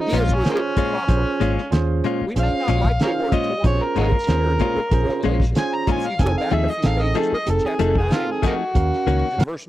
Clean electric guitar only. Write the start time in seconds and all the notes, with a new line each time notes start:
0.13 A#2 G#3 C#4 F4
0.77 A#2 G#3 C#4 F4
1.40 A#2 G#3 C#4 F4
2.04 A#2 G#3 C#4 F4
2.68 A#2 G#3 C#4 F4
3.32 A#2 G#3 C#4 F4
3.96 A#2 G#3 C#4 F4
4.60 A#2 G#3 C#4 F4
5.24 A#2 G#3 C#4 F4
5.87 A#2 G#3 C#4 F4
6.51 F3 A3 D#4 G#4
7.15 F3 A3 D#4 G#4
7.79 F3 A3 D#4 G#4
8.42 F3 A3 D#4 G#4
9.07 D#3 A#3 C#4 F#4